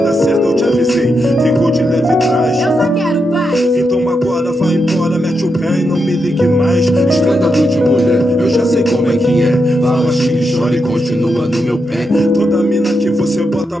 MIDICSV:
0, 0, Header, 1, 2, 480
1, 0, Start_track
1, 0, Tempo, 714286
1, 457, Time_signature, 4, 2, 24, 8
1, 9166, End_track
2, 0, Start_track
2, 0, Title_t, "Tine electric piano"
2, 0, Program_c, 0, 4
2, 0, Control_c, 0, 64, 127
2, 0, Note_on_c, 0, 56, 73
2, 0, Note_on_c, 0, 64, 55
2, 0, Note_on_c, 0, 68, 53
2, 0, Note_on_c, 0, 73, 67
2, 0, Note_on_c, 0, 76, 63
2, 126, Note_off_c, 0, 73, 0
2, 128, Note_off_c, 0, 64, 0
2, 133, Note_on_c, 0, 70, 70
2, 138, Note_on_c, 0, 61, 60
2, 217, Note_off_c, 0, 70, 0
2, 220, Note_off_c, 0, 61, 0
2, 225, Note_off_c, 0, 68, 0
2, 225, Note_on_c, 0, 68, 64
2, 361, Note_off_c, 0, 68, 0
2, 367, Note_on_c, 0, 66, 57
2, 372, Note_on_c, 0, 58, 51
2, 430, Note_off_c, 0, 56, 0
2, 453, Note_on_c, 0, 71, 76
2, 464, Control_c, 0, 64, 0
2, 467, Note_on_c, 0, 59, 59
2, 470, Note_off_c, 0, 76, 0
2, 578, Control_c, 0, 64, 127
2, 594, Note_off_c, 0, 66, 0
2, 597, Note_off_c, 0, 58, 0
2, 703, Note_on_c, 0, 47, 49
2, 705, Note_on_c, 0, 58, 45
2, 708, Note_on_c, 0, 63, 52
2, 816, Note_off_c, 0, 71, 0
2, 823, Note_off_c, 0, 59, 0
2, 836, Note_on_c, 0, 73, 78
2, 854, Note_on_c, 0, 61, 60
2, 928, Note_on_c, 0, 75, 88
2, 935, Note_off_c, 0, 61, 0
2, 936, Note_off_c, 0, 73, 0
2, 938, Note_off_c, 0, 63, 0
2, 946, Note_on_c, 0, 63, 71
2, 1359, Note_off_c, 0, 63, 0
2, 1375, Note_on_c, 0, 77, 66
2, 1390, Note_off_c, 0, 75, 0
2, 1406, Note_on_c, 0, 78, 90
2, 1414, Note_off_c, 0, 77, 0
2, 1430, Note_on_c, 0, 66, 72
2, 1784, Note_off_c, 0, 66, 0
2, 1793, Note_on_c, 0, 75, 82
2, 1811, Note_off_c, 0, 78, 0
2, 1812, Note_on_c, 0, 63, 66
2, 1873, Note_off_c, 0, 47, 0
2, 1874, Note_off_c, 0, 58, 0
2, 1878, Note_on_c, 0, 74, 85
2, 1890, Note_on_c, 0, 53, 51
2, 1894, Note_off_c, 0, 63, 0
2, 1894, Note_off_c, 0, 75, 0
2, 1896, Note_on_c, 0, 57, 44
2, 1897, Note_on_c, 0, 64, 51
2, 1899, Note_on_c, 0, 62, 66
2, 1907, Control_c, 0, 64, 0
2, 2027, Control_c, 0, 64, 127
2, 2349, Note_off_c, 0, 53, 0
2, 2351, Note_off_c, 0, 62, 0
2, 2352, Note_off_c, 0, 57, 0
2, 2353, Note_off_c, 0, 64, 0
2, 2369, Note_on_c, 0, 71, 75
2, 2382, Note_off_c, 0, 74, 0
2, 2386, Control_c, 0, 64, 0
2, 2388, Note_on_c, 0, 59, 59
2, 2487, Control_c, 0, 64, 127
2, 3098, Note_on_c, 0, 52, 51
2, 3099, Note_on_c, 0, 56, 44
2, 3106, Note_on_c, 0, 63, 57
2, 3790, Note_off_c, 0, 52, 0
2, 3791, Note_off_c, 0, 56, 0
2, 3794, Note_off_c, 0, 63, 0
2, 3822, Note_on_c, 0, 51, 52
2, 3824, Control_c, 0, 64, 0
2, 3826, Note_on_c, 0, 55, 48
2, 3830, Note_on_c, 0, 61, 59
2, 3940, Control_c, 0, 64, 127
2, 4026, Note_off_c, 0, 71, 0
2, 4035, Note_off_c, 0, 59, 0
2, 4276, Note_off_c, 0, 51, 0
2, 4278, Note_off_c, 0, 55, 0
2, 4280, Note_off_c, 0, 61, 0
2, 4297, Note_on_c, 0, 71, 88
2, 4304, Note_on_c, 0, 44, 53
2, 4305, Control_c, 0, 64, 0
2, 4310, Note_on_c, 0, 54, 46
2, 4311, Note_on_c, 0, 59, 73
2, 4416, Control_c, 0, 64, 127
2, 4666, Note_off_c, 0, 59, 0
2, 4681, Note_on_c, 0, 73, 85
2, 4696, Note_off_c, 0, 71, 0
2, 4703, Note_on_c, 0, 61, 63
2, 4772, Note_on_c, 0, 75, 99
2, 4778, Note_off_c, 0, 73, 0
2, 4780, Note_off_c, 0, 61, 0
2, 4793, Note_on_c, 0, 63, 75
2, 4993, Note_off_c, 0, 44, 0
2, 4996, Note_off_c, 0, 54, 0
2, 5238, Note_off_c, 0, 63, 0
2, 5249, Note_on_c, 0, 71, 84
2, 5269, Note_off_c, 0, 75, 0
2, 5270, Note_on_c, 0, 59, 64
2, 5717, Note_off_c, 0, 59, 0
2, 5734, Note_on_c, 0, 70, 78
2, 5748, Note_off_c, 0, 71, 0
2, 5753, Note_on_c, 0, 58, 64
2, 6188, Note_off_c, 0, 70, 0
2, 6198, Note_off_c, 0, 58, 0
2, 6212, Note_on_c, 0, 71, 75
2, 6226, Control_c, 0, 64, 0
2, 6228, Note_on_c, 0, 49, 54
2, 6229, Note_on_c, 0, 52, 49
2, 6233, Note_on_c, 0, 59, 65
2, 6345, Control_c, 0, 64, 127
2, 6563, Note_off_c, 0, 49, 0
2, 6563, Note_off_c, 0, 52, 0
2, 7627, Note_off_c, 0, 71, 0
2, 7638, Note_off_c, 0, 59, 0
2, 8130, Note_on_c, 0, 56, 74
2, 8137, Note_on_c, 0, 61, 70
2, 8145, Control_c, 0, 64, 0
2, 8146, Note_on_c, 0, 63, 71
2, 8154, Note_on_c, 0, 64, 67
2, 8162, Note_on_c, 0, 71, 84
2, 8247, Control_c, 0, 64, 127
2, 9166, Note_off_c, 0, 56, 0
2, 9166, Note_off_c, 0, 61, 0
2, 9166, Note_off_c, 0, 63, 0
2, 9166, Note_off_c, 0, 64, 0
2, 9166, Note_off_c, 0, 71, 0
2, 9166, End_track
0, 0, End_of_file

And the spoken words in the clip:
dá certo, eu te avisei. Ficou de leve trás. Eu só quero paz. Então agora vai embora, mete o pé e não me ligue mais. Escândalo de mulher, eu já sei como é que é. Fala, xinga e chora e continua no meu pé. Toda mina que você bota